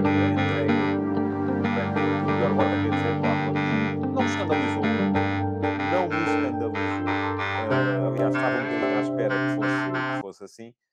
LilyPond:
<<
  \new Staff \with { instrumentName = "FM electric piano" } { \time 4/4 \key g \minor \tempo 4 = 94 << { r1 | r2 r8 bes''16 a''16 g''8 f''8 | \key g \dorian r2 r8 <e''' g'''>16 <c''' e'''>16 <bes'' d'''>16 <a'' c'''>16 <bes'' d'''>16 <g'' bes''>16~ | <g'' bes''>16 r2 r8. <c''' e'''>16 <a'' c'''>8 <e'' g''>16 | } \\ { <d' a' bes' g''>4.~ <d' a' bes' g''>16 r4 r16 <d' a' bes' g''>8. r16 | <d' a' bes' g''>4.~ <d' a' bes' g''>16 r4 r16 <d' a' bes' g''>8. r16 | <d' a' bes' g''>8. <d' a' bes' g''>8. r16 <d' a' bes' g''>4.~ <d' a' bes' g''>16 r8 | <d' g' c'' e''>8. <d' g' c'' e''>8. r16 <d' g' c'' e''>4.~ <d' g' c'' e''>16 r8 | } >> }
  \new Staff \with { instrumentName = "FM electric piano" } { \clef bass \time 4/4 \key g \minor g,4. r2 r8 | g,4. r2 r8 | \key g \dorian g,4. r2 r8 | c4. r2 r8 | }
  \new Staff \with { instrumentName = "Clean electric guitar" } { \time 4/4 \key g \minor d'16 r16 c'16 r16 bes16 r8 a16 r16 c'16 bes16 r8. a16 g16 | d'16 r16 c'16 r16 bes16 r8 a16 r16 c'16 bes16 r8. a16 g16 | \key g \dorian r1 | r1 | }
  \new Staff \with { instrumentName = "Analog synth pad" } { \clef bass \time 4/4 \key g \minor <d g bes g'>1~ | <d g bes g'>1 | \key g \dorian r1 | r1 | }
  \new Staff \with { instrumentName = "Baritone saxophone" } { \clef bass \time 4/4 \key g \minor g,8 g,8 g,8 r4 g,8 g,8 g,8 | g,8 g,8 g,8 g,8. r16 g,8 g,8 g,8 | \key g \dorian g,8 r16 g,16 g,8 a,8. r16 g,8 g,8 g,8 | c8 r8 c8 d8. r16 c8 c8 c8 | }
>>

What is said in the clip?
a entrega do, do, do prémio de melhor guarda-redes Eduardo Mandi. Não me escandalizou. Não me escandalizou. Uh, aliás, estava um bocadinho à espera que fosse, que fosse assim.